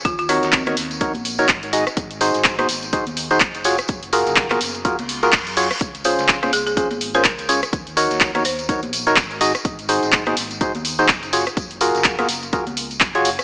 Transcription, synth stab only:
X:1
M:4/4
L:1/16
Q:"Swing 16ths" 1/4=125
K:Abmix
V:1 name="Synth stab"
z2 [EGBd]3 [EGBd] z2 [EGBd] z2 [EGBd] z2 [EGAe] z | z2 [EGAc]3 [EGAc] z2 [EGAc] z2 [EGAc] z2 [FGAd] z | z2 [FGAB]3 [FGAB] z2 [FGAB] z2 [FGAB] z2 [FGAd] z | z2 [DFAc]3 [DFAc] z2 [DFAc] z2 [DFAc] z2 [DFAd] z |
z2 [EGBd]3 [EGBd] z2 [EGBd] z2 [EGBd] z2 [EGAe] z | z2 [EGAc]3 [EGAc] z2 [EGAc] z2 [EGAc] z2 [FGAd] z | z2 [FGAB]3 [FGAB] z2 [FGAB] z4 [FGAd] z2 |]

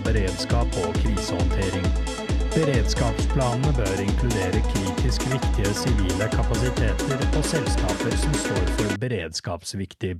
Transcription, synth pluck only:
X:1
M:4/4
L:1/16
Q:1/4=134
K:A
V:1 name="Synth pluck"
c E E E z E E A E E A E E A E E | e A A A z A A c A A B A A A A A | g B B B z B B e g B B B z B B e | g B B B z B B e g B B B z B B e |
g B B B g B B B g B B B g B B B |]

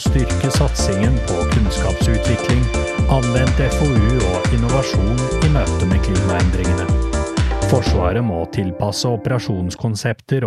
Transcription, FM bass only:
X:1
M:4/4
L:1/16
Q:"Swing 16ths" 1/4=123
K:Dm
V:1 name="FM bass" clef=bass
D,, z F,, z3 D,, z D,, z2 D,,2 z C,, z | D,, z F,, z3 D,, z D,, z2 D,,2 z C,, z | A,,, z C,, z3 A,,, z A,,, z2 A,,,2 z E,, z | E,, z G,, z3 E,, z3 D,, z3 G,, z |
D,,2 z12 z2 |]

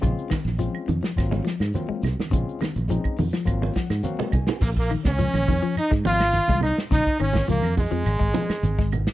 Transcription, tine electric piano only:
X:1
M:4/4
L:1/8
Q:1/4=105
K:Bbm
V:1 name="Tine electric piano"
[A,CDF] z [A,CDF] z [G,B,CF] z [G,B,CF] z | [A,CDF] z [A,CDE] z [G,B,CF] g [G,B,CGf] a | z8 | z8 |]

